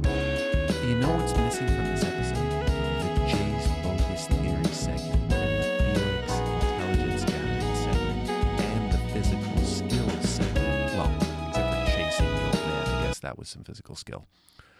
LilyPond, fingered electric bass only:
\new Staff \with { instrumentName = "Fingered electric bass" } { \clef bass \time 4/4 \key cis \dorian \tempo 4 = 91 cis,8 r16 dis,8. b,,8 r8 gis,,8 r16 b,,16 d,8 | cis,8 r16 cis,8. dis,8 r8 cis,8 r16 b,,16 r16 a,,16 | gis,,8 r16 b,,8. ais,,8 r8 fis,,8 r16 ais,,16 a,,8 | gis,,8 r16 gis,,8. ais,,8 gis,8 fis,8 b,,16 r16 ais,,16 gis,,16 |
cis,8 r16 dis,8. b,,8 r8 gis,,8 r8 b,,8 | }